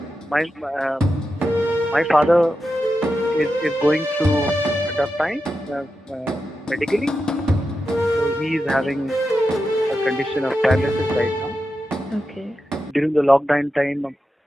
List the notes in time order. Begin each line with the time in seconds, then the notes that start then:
0.21 riq, tombak ka
0.40 riq
0.62 tombak ka
0.81 riq
1.01 riq, frame drum, tombak dum
1.22 riq
1.41 A#4, riq, tombak tek, frame drum
1.82 tombak ka
2.22 tombak tek, frame drum
2.43 riq
2.62 C5, tombak ka
2.82 A4
3.02 A#4, riq, tombak tek, frame drum
3.41 C5, riq, tombak ka
3.65 riq
3.81 D5, tombak ka
4.04 riq
4.24 riq, frame drum, tombak dum
4.65 riq, tombak tek, frame drum
5.05 riq, tombak ka
5.45 riq, tombak tek, frame drum
5.66 riq, tombak ka
6.07 riq, tombak ka
6.27 riq, tombak tek, frame drum
6.67 riq, tombak tek
6.78 tombak ka
6.88 riq, tombak tek
6.98 tombak ka
7.07 riq, tombak tek
7.19 tombak ka
7.28 riq, tombak tek
7.39 tombak ka
7.48 riq, frame drum, tombak dum
7.69 riq
7.87 A#4, riq, tombak tek, frame drum
8.32 tombak ka
8.69 riq, tombak tek, frame drum
8.90 riq
9.09 C5, tombak ka
9.28 A4
9.49 A4, riq, tombak tek, frame drum
9.56 G4
9.63 A4
9.89 G4, riq, tombak ka
9.93 G4
10.11 riq
10.29 A4, tombak ka
10.35 A4
10.39 G4
10.44 A4
10.50 riq
10.70 riq, frame drum, tombak dum
10.91 riq
11.10 tombak tek, frame drum
11.52 tombak ka
11.91 riq, tombak tek, frame drum
12.12 riq
12.33 tombak ka
12.72 riq, tombak tek, frame drum